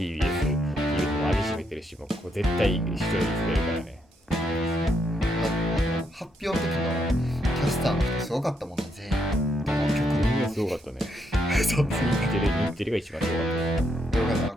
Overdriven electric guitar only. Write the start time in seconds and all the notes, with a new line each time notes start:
0.21 F3 C4 F4
0.42 D3 A3
0.77 D3 A3 D4
1.32 A3 E4 A4
2.44 F3 C4 F4
2.65 A2 E3
3.01 A2 E3 A3
3.56 E3 B3 E4
4.31 E3 B3 E4
4.87 A2 E3
5.22 A2 E3 A3
5.77 E3 B3 E4
6.53 E3 B3 E4
7.10 E2 B2
7.44 E2 B2 E3
8.00 B2 F#3 B3
9.11 G2 D3 G3
9.32 D3 A3
9.68 D3 A3 D4
10.23 A3 E4 A4
11.33 F3 C4 F4
11.55 A2 E3
11.91 A2 E3 A3
12.46 E3 B3 E4
13.21 E3 B3 E4
13.79 E2 B2
14.13 E2 B2 E3